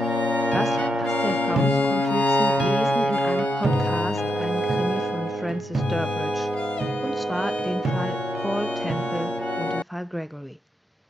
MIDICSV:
0, 0, Header, 1, 7, 480
1, 0, Start_track
1, 0, Tempo, 522193
1, 1440, Time_signature, 4, 2, 24, 8
1, 9028, End_track
2, 0, Start_track
2, 0, Title_t, "Violin"
2, 0, Program_c, 0, 40
2, 5, Note_on_c, 0, 82, 101
2, 474, Note_on_c, 0, 80, 93
2, 488, Note_off_c, 0, 82, 0
2, 711, Note_off_c, 0, 80, 0
2, 717, Note_on_c, 0, 78, 86
2, 790, Note_off_c, 0, 78, 0
2, 966, Note_on_c, 0, 77, 91
2, 1429, Note_off_c, 0, 77, 0
2, 1434, Note_on_c, 0, 77, 90
2, 1903, Note_off_c, 0, 77, 0
2, 1908, Note_on_c, 0, 82, 122
2, 2391, Note_on_c, 0, 80, 99
2, 2405, Note_off_c, 0, 82, 0
2, 2867, Note_off_c, 0, 80, 0
2, 2872, Note_on_c, 0, 77, 82
2, 3114, Note_on_c, 0, 78, 79
2, 3127, Note_off_c, 0, 77, 0
2, 3342, Note_on_c, 0, 82, 91
2, 3356, Note_off_c, 0, 78, 0
2, 3833, Note_on_c, 0, 80, 75
2, 3847, Note_off_c, 0, 82, 0
2, 5049, Note_off_c, 0, 80, 0
2, 5304, Note_on_c, 0, 80, 74
2, 5982, Note_off_c, 0, 80, 0
2, 6032, Note_on_c, 0, 77, 77
2, 6248, Note_on_c, 0, 75, 65
2, 6262, Note_off_c, 0, 77, 0
2, 6725, Note_off_c, 0, 75, 0
2, 6730, Note_on_c, 0, 75, 65
2, 7201, Note_off_c, 0, 75, 0
2, 7221, Note_on_c, 0, 73, 62
2, 7682, Note_off_c, 0, 73, 0
2, 7688, Note_on_c, 0, 75, 74
2, 8177, Note_on_c, 0, 73, 73
2, 8191, Note_off_c, 0, 75, 0
2, 8650, Note_off_c, 0, 73, 0
2, 8655, Note_on_c, 0, 78, 71
2, 9028, Note_off_c, 0, 78, 0
2, 9028, End_track
3, 0, Start_track
3, 0, Title_t, "Viola"
3, 0, Program_c, 1, 41
3, 6, Note_on_c, 1, 70, 67
3, 943, Note_off_c, 1, 70, 0
3, 948, Note_on_c, 1, 70, 66
3, 1430, Note_on_c, 1, 68, 72
3, 1444, Note_off_c, 1, 70, 0
3, 2389, Note_off_c, 1, 68, 0
3, 2394, Note_on_c, 1, 68, 62
3, 2854, Note_off_c, 1, 68, 0
3, 2860, Note_on_c, 1, 68, 72
3, 3333, Note_off_c, 1, 68, 0
3, 3339, Note_on_c, 1, 68, 62
3, 3822, Note_off_c, 1, 68, 0
3, 3833, Note_on_c, 1, 68, 73
3, 5080, Note_off_c, 1, 68, 0
3, 5295, Note_on_c, 1, 68, 60
3, 6217, Note_off_c, 1, 68, 0
3, 6250, Note_on_c, 1, 68, 42
3, 6721, Note_off_c, 1, 68, 0
3, 6745, Note_on_c, 1, 68, 45
3, 7208, Note_off_c, 1, 68, 0
3, 7218, Note_on_c, 1, 66, 56
3, 8152, Note_off_c, 1, 66, 0
3, 8180, Note_on_c, 1, 66, 48
3, 8641, Note_off_c, 1, 66, 0
3, 8649, Note_on_c, 1, 66, 49
3, 9028, Note_off_c, 1, 66, 0
3, 9028, End_track
4, 0, Start_track
4, 0, Title_t, "Bassoon"
4, 0, Program_c, 2, 70
4, 10, Note_on_c, 2, 61, 74
4, 947, Note_off_c, 2, 61, 0
4, 971, Note_on_c, 2, 61, 69
4, 1434, Note_off_c, 2, 61, 0
4, 1448, Note_on_c, 2, 61, 69
4, 2379, Note_off_c, 2, 61, 0
4, 2390, Note_on_c, 2, 61, 76
4, 2861, Note_off_c, 2, 61, 0
4, 2876, Note_on_c, 2, 61, 70
4, 3357, Note_on_c, 2, 59, 59
4, 3370, Note_off_c, 2, 61, 0
4, 3671, Note_off_c, 2, 59, 0
4, 3838, Note_on_c, 2, 59, 59
4, 5015, Note_off_c, 2, 59, 0
4, 5299, Note_on_c, 2, 59, 50
4, 6219, Note_off_c, 2, 59, 0
4, 6249, Note_on_c, 2, 59, 50
4, 6720, Note_off_c, 2, 59, 0
4, 6735, Note_on_c, 2, 59, 51
4, 7217, Note_on_c, 2, 61, 54
4, 7231, Note_off_c, 2, 59, 0
4, 8170, Note_off_c, 2, 61, 0
4, 8188, Note_on_c, 2, 61, 54
4, 8642, Note_off_c, 2, 61, 0
4, 8648, Note_on_c, 2, 61, 53
4, 9028, Note_off_c, 2, 61, 0
4, 9028, End_track
5, 0, Start_track
5, 0, Title_t, "Harp"
5, 0, Program_c, 3, 46
5, 0, Note_on_c, 3, 46, 59
5, 0, Note_on_c, 3, 58, 55
5, 0, Note_on_c, 3, 61, 51
5, 0, Note_on_c, 3, 73, 57
5, 912, Note_off_c, 3, 58, 0
5, 921, Note_off_c, 3, 61, 0
5, 923, Note_on_c, 3, 58, 59
5, 930, Note_off_c, 3, 73, 0
5, 932, Note_on_c, 3, 61, 59
5, 941, Note_on_c, 3, 73, 58
5, 1394, Note_off_c, 3, 61, 0
5, 1399, Note_on_c, 3, 56, 58
5, 1407, Note_on_c, 3, 61, 58
5, 1411, Note_off_c, 3, 73, 0
5, 1422, Note_on_c, 3, 73, 59
5, 1434, Note_on_c, 3, 49, 65
5, 1439, Note_off_c, 3, 58, 0
5, 1451, Note_off_c, 3, 46, 0
5, 2351, Note_off_c, 3, 56, 0
5, 2360, Note_off_c, 3, 61, 0
5, 2362, Note_on_c, 3, 56, 55
5, 2371, Note_on_c, 3, 61, 59
5, 2374, Note_off_c, 3, 73, 0
5, 2385, Note_on_c, 3, 73, 57
5, 3316, Note_off_c, 3, 56, 0
5, 3327, Note_on_c, 3, 56, 48
5, 3341, Note_on_c, 3, 63, 53
5, 3354, Note_on_c, 3, 71, 50
5, 3362, Note_off_c, 3, 61, 0
5, 3368, Note_on_c, 3, 44, 54
5, 3369, Note_off_c, 3, 73, 0
5, 3370, Note_off_c, 3, 49, 0
5, 3783, Note_off_c, 3, 56, 0
5, 3794, Note_on_c, 3, 56, 52
5, 3798, Note_off_c, 3, 63, 0
5, 3805, Note_off_c, 3, 71, 0
5, 3809, Note_on_c, 3, 63, 53
5, 3816, Note_on_c, 3, 71, 48
5, 5263, Note_on_c, 3, 59, 40
5, 5268, Note_off_c, 3, 63, 0
5, 5276, Note_off_c, 3, 71, 0
5, 5279, Note_on_c, 3, 63, 39
5, 5287, Note_on_c, 3, 71, 40
5, 5290, Note_off_c, 3, 44, 0
5, 5301, Note_on_c, 3, 44, 44
5, 6223, Note_off_c, 3, 59, 0
5, 6234, Note_off_c, 3, 63, 0
5, 6234, Note_on_c, 3, 59, 39
5, 6245, Note_on_c, 3, 63, 41
5, 6246, Note_off_c, 3, 71, 0
5, 6257, Note_on_c, 3, 71, 39
5, 6697, Note_off_c, 3, 59, 0
5, 6708, Note_on_c, 3, 59, 39
5, 6709, Note_off_c, 3, 63, 0
5, 6716, Note_off_c, 3, 71, 0
5, 6720, Note_on_c, 3, 63, 41
5, 6727, Note_on_c, 3, 71, 40
5, 7181, Note_on_c, 3, 61, 40
5, 7190, Note_on_c, 3, 66, 38
5, 7203, Note_on_c, 3, 70, 44
5, 7208, Note_off_c, 3, 56, 0
5, 7214, Note_on_c, 3, 46, 44
5, 7218, Note_off_c, 3, 59, 0
5, 7225, Note_off_c, 3, 63, 0
5, 7228, Note_off_c, 3, 71, 0
5, 7234, Note_off_c, 3, 44, 0
5, 8117, Note_off_c, 3, 61, 0
5, 8128, Note_on_c, 3, 61, 42
5, 8135, Note_off_c, 3, 66, 0
5, 8146, Note_off_c, 3, 70, 0
5, 8146, Note_on_c, 3, 66, 41
5, 8157, Note_on_c, 3, 70, 40
5, 8604, Note_off_c, 3, 61, 0
5, 8614, Note_off_c, 3, 66, 0
5, 8615, Note_on_c, 3, 61, 42
5, 8625, Note_off_c, 3, 70, 0
5, 8625, Note_on_c, 3, 66, 45
5, 8636, Note_on_c, 3, 70, 42
5, 9028, Note_off_c, 3, 46, 0
5, 9028, Note_off_c, 3, 61, 0
5, 9028, Note_off_c, 3, 66, 0
5, 9028, Note_off_c, 3, 70, 0
5, 9028, End_track
6, 0, Start_track
6, 0, Title_t, "Trombone"
6, 0, Program_c, 4, 57
6, 0, Note_on_c, 4, 46, 76
6, 1407, Note_off_c, 4, 46, 0
6, 1440, Note_on_c, 4, 49, 89
6, 3317, Note_off_c, 4, 49, 0
6, 3353, Note_on_c, 4, 44, 71
6, 5017, Note_off_c, 4, 44, 0
6, 5286, Note_on_c, 4, 44, 57
6, 7171, Note_off_c, 4, 44, 0
6, 7210, Note_on_c, 4, 46, 64
6, 9028, Note_off_c, 4, 46, 0
6, 9028, End_track
7, 0, Start_track
7, 0, Title_t, "Frame drum"
7, 486, Note_on_c, 9, 64, 44
7, 578, Note_off_c, 9, 64, 0
7, 716, Note_on_c, 9, 64, 46
7, 807, Note_off_c, 9, 64, 0
7, 1194, Note_on_c, 9, 64, 47
7, 1286, Note_off_c, 9, 64, 0
7, 1433, Note_on_c, 9, 64, 86
7, 1525, Note_off_c, 9, 64, 0
7, 2392, Note_on_c, 9, 64, 51
7, 2484, Note_off_c, 9, 64, 0
7, 2629, Note_on_c, 9, 64, 48
7, 2721, Note_off_c, 9, 64, 0
7, 3116, Note_on_c, 9, 64, 50
7, 3208, Note_off_c, 9, 64, 0
7, 3350, Note_on_c, 9, 64, 79
7, 3442, Note_off_c, 9, 64, 0
7, 4314, Note_on_c, 9, 64, 50
7, 4406, Note_off_c, 9, 64, 0
7, 4562, Note_on_c, 9, 64, 42
7, 4654, Note_off_c, 9, 64, 0
7, 5049, Note_on_c, 9, 64, 49
7, 5140, Note_off_c, 9, 64, 0
7, 5284, Note_on_c, 9, 64, 68
7, 5376, Note_off_c, 9, 64, 0
7, 6258, Note_on_c, 9, 64, 45
7, 6350, Note_off_c, 9, 64, 0
7, 6499, Note_on_c, 9, 64, 42
7, 6591, Note_off_c, 9, 64, 0
7, 6975, Note_on_c, 9, 64, 42
7, 7067, Note_off_c, 9, 64, 0
7, 7215, Note_on_c, 9, 64, 75
7, 7307, Note_off_c, 9, 64, 0
7, 8180, Note_on_c, 9, 64, 45
7, 8272, Note_off_c, 9, 64, 0
7, 8414, Note_on_c, 9, 64, 44
7, 8506, Note_off_c, 9, 64, 0
7, 8891, Note_on_c, 9, 64, 41
7, 8982, Note_off_c, 9, 64, 0
7, 9028, End_track
0, 0, End_of_file